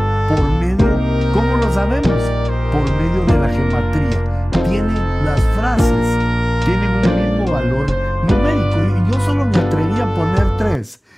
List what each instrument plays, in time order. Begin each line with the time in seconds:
Already playing: fingered electric bass G1, grand piano G2 B3 D4 F4 G4 B4, horn section D4 F4 A4
0.37 fingered electric bass B1, kick, closed hi-hat
0.78 fingered electric bass C2, grand piano C3 A#3 C4 D4 G4 A#4, horn section D#4 G4 A#4, kick, closed hi-hat
0.87 grand piano D#4
1.21 closed hi-hat
1.62 closed hi-hat
2.03 fingered electric bass A#1, grand piano A#2 G3 A#3 D#4 G4 A#4, horn section G4 A#4 D5, snare, closed hi-hat
2.45 horn section D#4, closed hi-hat
2.49 horn section G4 C5
2.87 fingered electric bass E1, closed hi-hat
3.27 fingered electric bass F1, grand piano A#3 D4 F4 A#4 D5, kick, closed hi-hat
3.32 horn section D4 F4 A#4
3.70 closed hi-hat
4.12 closed hi-hat
4.52 fingered electric bass F1, grand piano C4 D#4 F4 A4 C5, snare, closed hi-hat
4.56 horn section C4 D#4 A4
4.96 closed hi-hat
5.37 fingered electric bass A1, kick, closed hi-hat
5.77 fingered electric bass A#1, grand piano A#2 A#3 D4 F4 A#4 A5, kick, closed hi-hat
5.82 horn section D4 F4 A#4
6.20 closed hi-hat
6.62 closed hi-hat
7.03 grand piano A#3 C#4 F4 A4 C5, horn section D5, snare, closed hi-hat
7.10 grand piano D4
7.46 horn section C5, closed hi-hat
7.88 fingered electric bass F#1, horn section C5, closed hi-hat
8.28 fingered electric bass G1, grand piano G2 B3 D4 F4 G4 B4, horn section F4 B4 D5, kick, closed hi-hat
8.72 closed hi-hat
9.13 horn section B4, closed hi-hat
9.53 grand piano B3 D4 F4 G4 B4, horn section F4 A4, snare, closed hi-hat
9.58 horn section D4
9.96 closed hi-hat
10.37 fingered electric bass F#1, kick, closed hi-hat